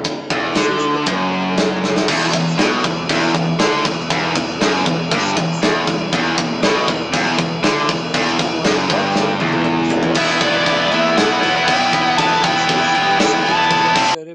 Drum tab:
CC |----------------|x-x-x-x-x-x-x-x-|x-x-x-x-x-x-x-x-|x-x-x-x-x-x-x-x-|
RD |b---b---b---b---|----------------|----------------|----------------|
SD |----o-------o-oo|----o-------o---|----o-------o---|----o-------o---|
T1 |----------------|----------------|----------------|----------------|
T2 |----------------|----------------|----------------|----------------|
FT |----------------|----------------|----------------|----------------|
BD |o-o-----o-------|o-o---o-o-o---o-|o-o---o-o-o---o-|o-o---o-o-o---o-|

CC |x-x-x-x---------|x-x-x-x-x-x-x-x-|x-x-x-x-x-x-x-x-|
RD |----------------|----------------|----------------|
SD |----o---o-------|--------o-------|--------o-------|
T1 |----------oo----|----------------|----------------|
T2 |------------o---|----------------|----------------|
FT |--------------oo|----------------|----------------|
BD |o-o---o---------|o-o-o-------o-o-|o-o-o-------o-o-|